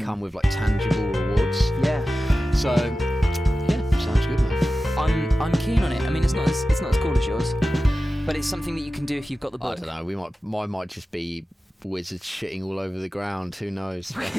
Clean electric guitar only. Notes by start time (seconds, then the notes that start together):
0.44 D4 G4
0.79 G4 A#4
1.14 A4 C5
1.37 G4 A#4
2.07 E4 G4
2.30 D4 F4
2.65 F4 A4
3.00 G4 A#4
3.23 F4 A4
3.92 D4 F4
4.16 E4 G4
4.50 G4 A#4
4.85 A4 C5
5.08 E4 A4
5.77 C4 F4
5.99 C4 G4
6.34 G4 A#4
6.70 A4 C5
6.93 G4 A#4
7.62 E4 G4
7.85 D4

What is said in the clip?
come with like tangible rewards. Yeah. So. Yeah, sounds good, man. I'm I'm keen on it. I mean, it's not as it's not as cool as yours, but it's something that you can do if you've got the I don't know. We might, mine might just be wizards shitting all over the ground. Who knows?